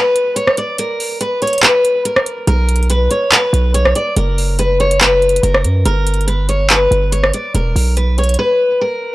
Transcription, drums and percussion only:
0.16 closed hi-hat
0.36 closed hi-hat
0.47 cross-stick
0.57 closed hi-hat
0.78 closed hi-hat
1.00 open hi-hat
1.21 closed hi-hat
1.42 closed hi-hat
1.47 closed hi-hat
1.53 closed hi-hat
1.58 closed hi-hat
1.63 clap, closed hi-hat
1.85 closed hi-hat
2.05 closed hi-hat
2.16 cross-stick
2.26 closed hi-hat
2.47 closed hi-hat
2.69 closed hi-hat
2.76 closed hi-hat
2.83 closed hi-hat
2.90 closed hi-hat
3.11 closed hi-hat
3.32 clap, closed hi-hat
3.54 closed hi-hat
3.74 closed hi-hat
3.85 cross-stick
3.95 closed hi-hat
4.16 closed hi-hat
4.38 open hi-hat
4.59 closed hi-hat
4.80 closed hi-hat
4.91 closed hi-hat
5.01 clap, closed hi-hat
5.22 closed hi-hat
5.29 closed hi-hat
5.36 closed hi-hat
5.43 closed hi-hat
5.54 cross-stick
5.64 closed hi-hat
5.85 closed hi-hat
6.07 closed hi-hat
6.14 closed hi-hat
6.21 closed hi-hat
6.28 closed hi-hat
6.49 closed hi-hat
6.70 clap, closed hi-hat
6.92 closed hi-hat
7.12 closed hi-hat
7.24 cross-stick
7.33 closed hi-hat
7.55 closed hi-hat
7.76 open hi-hat
7.97 closed hi-hat
8.18 closed hi-hat
8.24 closed hi-hat
8.29 closed hi-hat
8.34 closed hi-hat

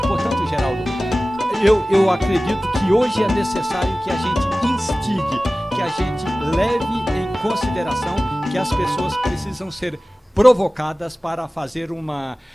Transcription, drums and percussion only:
0.04 kick, high conga
0.18 snare, low agogo
0.58 kick, snare, muted conga, low agogo
0.86 snare, muted conga, high conga
1.13 kick, snare, high conga, low agogo
1.54 snare, low agogo
1.67 kick, snare, muted conga
1.94 snare, low agogo
2.21 kick, high conga
2.35 snare, low agogo
2.48 muted conga
2.74 kick, snare, muted conga, low agogo
3.02 snare, muted conga
3.29 kick, snare, high conga, low agogo
3.70 snare, low agogo
3.82 kick, snare, muted conga, low conga
4.10 snare, high conga, low agogo
4.24 snare
4.37 kick, high conga
4.51 snare, low agogo
4.65 muted conga
4.90 kick, cross-stick, muted conga, low agogo
5.18 closed hi-hat
5.46 kick, cross-stick, muted conga, high conga, low agogo
5.73 closed hi-hat
5.88 cross-stick, low agogo
6.00 kick, muted conga
6.26 cross-stick, closed hi-hat, muted conga, high conga, low agogo
6.53 kick, high conga
6.68 cross-stick, low agogo
6.82 closed hi-hat
7.07 kick, cross-stick, muted conga, low agogo
7.37 closed hi-hat
7.61 kick, cross-stick, muted conga, high conga, low agogo
7.91 closed hi-hat
8.02 cross-stick, low agogo
8.17 kick, muted conga, low conga
8.43 cross-stick, closed hi-hat, muted conga, high conga, low agogo
8.72 kick, high conga
8.85 cross-stick, low agogo
8.99 closed hi-hat
9.24 kick, snare, crash, muted conga, low agogo

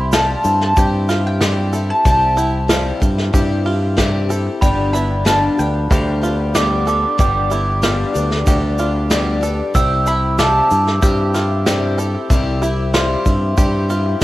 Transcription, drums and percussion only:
0.12 snare, open hi-hat, shaker
0.44 open hi-hat, shaker
0.61 snare
0.77 kick, open hi-hat, shaker
1.09 snare, open hi-hat, shaker
1.41 snare, open hi-hat, shaker
1.73 open hi-hat, shaker
2.05 kick, open hi-hat, shaker
2.37 open hi-hat, shaker
2.69 snare, open hi-hat, shaker
3.02 kick, open hi-hat, shaker
3.18 snare
3.34 kick, open hi-hat, shaker
3.66 open hi-hat
3.98 kick, snare, open hi-hat, shaker
4.30 open hi-hat, shaker
4.62 kick, open hi-hat, shaker
4.94 open hi-hat, shaker
5.26 snare, open hi-hat, shaker
5.59 open hi-hat, shaker
5.90 kick, open hi-hat, shaker
6.23 open hi-hat, shaker
6.55 snare, open hi-hat, shaker
6.87 open hi-hat, shaker
7.19 kick, open hi-hat, shaker
7.51 open hi-hat, shaker
7.83 snare, open hi-hat, shaker
8.15 open hi-hat, shaker
8.31 snare
8.47 kick, open hi-hat, shaker
8.79 open hi-hat, shaker
9.11 snare, open hi-hat, shaker
9.43 open hi-hat, shaker
9.75 kick, open hi-hat, shaker
10.07 open hi-hat, shaker
10.39 snare, open hi-hat, shaker
10.71 open hi-hat, shaker
10.87 snare
11.03 kick, open hi-hat, shaker
11.35 snare, open hi-hat, shaker
11.66 snare, open hi-hat, shaker
11.99 open hi-hat, shaker
12.30 kick, open hi-hat, shaker
12.62 open hi-hat, shaker
12.94 snare, open hi-hat, shaker
13.26 kick, open hi-hat, shaker
13.58 kick, open hi-hat, shaker
13.90 open hi-hat, shaker

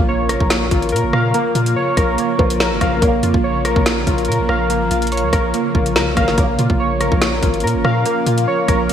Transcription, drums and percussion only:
0.29 cross-stick, closed hi-hat
0.40 kick
0.50 snare, closed hi-hat
0.71 kick, closed hi-hat
0.82 closed hi-hat
0.89 closed hi-hat
0.96 closed hi-hat
1.13 cross-stick
1.34 closed hi-hat
1.55 closed hi-hat
1.66 closed hi-hat
1.97 kick, cross-stick, closed hi-hat
2.18 closed hi-hat
2.39 kick
2.50 closed hi-hat
2.60 snare
2.81 kick, cross-stick, closed hi-hat
3.02 kick, closed hi-hat
3.23 closed hi-hat
3.34 kick
3.65 cross-stick, closed hi-hat
3.76 kick
3.86 snare, closed hi-hat
4.07 kick, closed hi-hat
4.18 closed hi-hat
4.25 closed hi-hat
4.32 closed hi-hat
4.49 cross-stick
4.70 closed hi-hat
4.91 closed hi-hat
5.02 closed hi-hat
5.07 closed hi-hat
5.12 closed hi-hat
5.17 closed hi-hat
5.33 kick, cross-stick, closed hi-hat
5.54 closed hi-hat
5.75 kick
5.86 closed hi-hat
5.96 snare
6.17 kick, cross-stick, closed hi-hat
6.28 snare
6.38 kick, closed hi-hat
6.59 closed hi-hat
6.70 kick
7.01 cross-stick, closed hi-hat
7.12 kick
7.22 snare, closed hi-hat
7.43 kick, closed hi-hat
7.54 closed hi-hat
7.60 closed hi-hat
7.67 closed hi-hat
7.85 cross-stick
8.06 closed hi-hat
8.26 closed hi-hat
8.38 closed hi-hat
8.68 kick, cross-stick, closed hi-hat
8.89 closed hi-hat

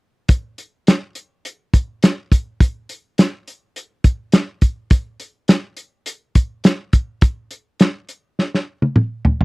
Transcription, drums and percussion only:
0.29 kick, closed hi-hat
0.58 closed hi-hat
0.87 snare, closed hi-hat
1.15 closed hi-hat
1.45 closed hi-hat
1.74 kick, closed hi-hat
2.03 snare, closed hi-hat
2.32 kick, closed hi-hat
2.60 kick, closed hi-hat
2.89 closed hi-hat
3.18 snare, closed hi-hat
3.48 closed hi-hat
3.76 closed hi-hat
4.04 kick, closed hi-hat
4.32 snare, closed hi-hat
4.61 kick, closed hi-hat
4.90 kick, closed hi-hat
5.20 closed hi-hat
5.48 snare, closed hi-hat
5.77 closed hi-hat
6.06 closed hi-hat
6.35 kick, closed hi-hat
6.64 snare, closed hi-hat
6.93 kick, closed hi-hat
7.21 kick, closed hi-hat
7.51 closed hi-hat
7.80 snare, closed hi-hat
8.09 closed hi-hat
8.39 snare
8.55 snare
8.82 high tom
8.96 mid tom
9.25 floor tom
9.41 floor tom

